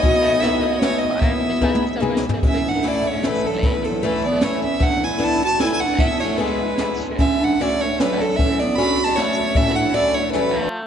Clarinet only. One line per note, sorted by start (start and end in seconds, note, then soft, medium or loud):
0.03 0.41 B3 medium
0.41 0.63 B3 medium
0.63 0.83 B3 medium
0.81 1.04 A3 medium
1.02 1.21 B3 medium
1.21 2.02 B3 medium
2.47 2.71 C#4 medium
2.70 2.90 D4 medium
2.88 3.11 A3 medium
3.11 3.27 A3 medium
3.26 3.50 E3 medium
3.48 3.67 F#3 medium
3.65 3.88 E3 medium
3.87 4.07 F#3 medium
4.05 4.25 E3 medium
4.26 4.45 B3 medium
4.43 4.63 A3 medium
4.64 4.85 C#4 medium
4.83 5.05 D4 medium
5.04 5.22 E4 medium
5.22 5.42 E4 loud
5.44 5.65 F#4 medium
5.64 5.65 E4 medium
5.64 5.70 E4 medium
5.74 5.86 E4 medium
5.85 6.04 D4 medium
6.02 6.24 B3 medium
6.23 6.42 A3 medium
6.41 7.01 G#3 medium
7.18 7.43 C#4 medium
7.42 7.62 D4 medium
7.60 7.82 A3 medium
7.82 8.01 A3 medium
8.00 8.21 F#3 medium
8.21 8.39 F#3 medium
8.38 8.63 C#4 medium
8.61 8.80 B3 medium
8.78 9.05 F#4 medium
9.05 9.19 F#4 medium
9.18 9.58 A3 medium
9.57 9.78 C#4 medium
9.76 9.95 D4 medium
9.93 10.15 A3 medium
10.15 10.35 A3 medium
10.34 10.69 E3 medium